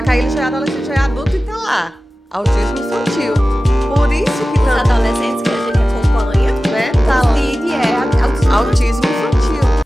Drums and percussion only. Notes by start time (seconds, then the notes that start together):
0.07 kick, closed hi-hat
0.21 closed hi-hat
0.37 closed hi-hat
0.66 snare, closed hi-hat
0.96 kick, closed hi-hat
1.26 kick, snare
2.46 kick, closed hi-hat, shaker
2.62 shaker
2.76 closed hi-hat, shaker
2.91 shaker
3.06 snare, closed hi-hat, shaker
3.21 shaker
3.35 kick, closed hi-hat, shaker
3.50 shaker
3.65 kick, closed hi-hat, shaker
3.81 closed hi-hat, shaker
3.96 kick, closed hi-hat
4.10 shaker
4.26 snare, closed hi-hat, shaker
4.40 snare, shaker
4.56 kick, closed hi-hat
4.70 shaker
4.85 kick, closed hi-hat, shaker
5.00 shaker
5.15 closed hi-hat, shaker
5.30 shaker
5.45 snare, closed hi-hat, shaker
5.59 shaker
5.73 kick, closed hi-hat, shaker
5.89 shaker
6.03 kick, closed hi-hat, shaker
6.18 closed hi-hat, shaker
6.34 kick, closed hi-hat
6.48 shaker
6.64 snare, closed hi-hat, shaker
6.78 snare, shaker
6.94 kick, closed hi-hat
7.07 shaker
7.22 kick, closed hi-hat, shaker
7.38 shaker
7.52 closed hi-hat, shaker
7.68 shaker
7.83 snare, closed hi-hat, shaker
7.97 shaker
8.12 kick, closed hi-hat, shaker
8.27 shaker
8.41 kick, closed hi-hat, shaker
8.57 closed hi-hat, shaker
8.73 kick, closed hi-hat
8.86 shaker
9.01 snare, closed hi-hat, shaker
9.16 snare, shaker
9.32 kick, closed hi-hat
9.46 shaker
9.62 kick, closed hi-hat, shaker
9.77 closed hi-hat, shaker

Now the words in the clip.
que aí ele já é adolescente, já é adulto e tá lá. Autismo infantil. Por isso que Os tam- adolescentes que a gente acompanha, né, tá o CID é autismo, autismo infantil,